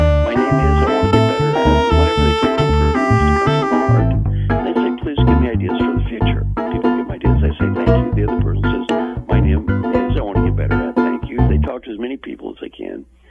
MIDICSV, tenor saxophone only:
0, 0, Header, 1, 2, 480
1, 0, Start_track
1, 0, Tempo, 518135
1, 91, Time_signature, 4, 2, 24, 8
1, 10818, End_track
2, 0, Start_track
2, 0, Title_t, "Tenor saxophone"
2, 0, Program_c, 0, 66
2, 0, Note_on_c, 0, 62, 101
2, 327, Note_on_c, 0, 67, 102
2, 341, Note_off_c, 0, 62, 0
2, 806, Note_on_c, 0, 69, 101
2, 820, Note_off_c, 0, 67, 0
2, 1040, Note_off_c, 0, 69, 0
2, 1045, Note_on_c, 0, 69, 113
2, 1427, Note_on_c, 0, 70, 109
2, 1441, Note_off_c, 0, 69, 0
2, 1762, Note_on_c, 0, 69, 127
2, 1776, Note_off_c, 0, 70, 0
2, 2381, Note_off_c, 0, 69, 0
2, 2387, Note_on_c, 0, 69, 97
2, 2728, Note_on_c, 0, 67, 110
2, 2742, Note_off_c, 0, 69, 0
2, 3213, Note_on_c, 0, 69, 104
2, 3227, Note_off_c, 0, 67, 0
2, 3359, Note_on_c, 0, 67, 88
2, 3373, Note_off_c, 0, 69, 0
2, 3695, Note_off_c, 0, 67, 0
2, 10818, End_track
0, 0, End_of_file